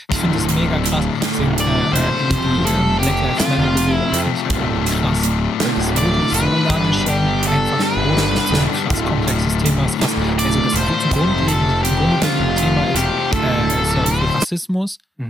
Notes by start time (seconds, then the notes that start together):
0.09 D1 D2 A2 D3 A3 F4, kick, closed hi-hat
0.48 D2 A2, closed hi-hat
0.84 D2 A2, closed hi-hat
1.20 D2 A2 D3, snare, closed hi-hat
1.39 D1
1.58 D5, closed hi-hat
1.92 E1 D2 A2 D3 A3 F4 C5, closed hi-hat
2.29 F1 F2 C3 F3 A3 C4 F4, kick, closed hi-hat
2.65 F2 C3 A4, closed hi-hat
2.99 G4
3.03 F2 C3, closed hi-hat
3.38 F2 C3 F3 F4, snare, closed hi-hat
3.58 F1
3.77 closed hi-hat
3.92 E4
4.12 F2 C3 F3 A3 C4 F4, closed hi-hat
4.48 D1 D2 A2 D3 A3 F4, kick, closed hi-hat
4.86 D2 A2, closed hi-hat
5.23 D2 A2, closed hi-hat
5.60 D2 A2 D3, snare, closed hi-hat
5.77 D1
5.96 D5, closed hi-hat
6.31 F1 D2 A2 D3 A3 F4 B4, closed hi-hat
6.67 G1 G2 D3 G3 B3 D4 G4, kick, closed hi-hat
6.71 G3
7.06 G2 D3 G4, closed hi-hat
7.43 G2 D3, closed hi-hat
7.48 A4
7.79 G2 D3 G3 B4, snare
7.96 G1
8.17 snare
8.35 snare
8.50 E1 G2 D3 G3 B3 D4 G4, snare
8.54 G2
8.87 D1 D2 A2 D3 A3 F4, kick, closed hi-hat
9.27 D2 A2, closed hi-hat
9.62 D2 A2, closed hi-hat
9.99 D2 A2 D3, snare, closed hi-hat
10.17 D1
10.39 D5, closed hi-hat
10.72 E1 D2 A2 D3 A3 F4, closed hi-hat
10.77 C5
11.09 F1 F2 C3 F3 A3 C4, kick, closed hi-hat
11.13 F4
11.47 F2 C3 A4, closed hi-hat
11.83 F2 C3 G4, closed hi-hat
12.21 F2 C3 F3 F4, snare, closed hi-hat
12.40 F1
12.58 closed hi-hat
12.95 E1 F2 C3 F3 A3 C4 F4 G4, closed hi-hat
13.31 D1 D2 A2 D3 A3 A4, kick, closed hi-hat
13.35 F4
13.69 D2 A2, closed hi-hat
14.05 D2 A2 C5, closed hi-hat
14.42 D2 A2, snare, closed hi-hat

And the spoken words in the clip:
Ich finde es mega krass. Deswegen äh, äh, die die ähm, Black Lives Matter Bewegung finde ich halt irgendwie krass, weil das wirklich so lange schon einfach brodelt und so ein krass komplexes Thema ist. Rass also das gru- zugrunde liegende zugrunde liegende Thema ist äh, ist ja irgendwie Rassismus,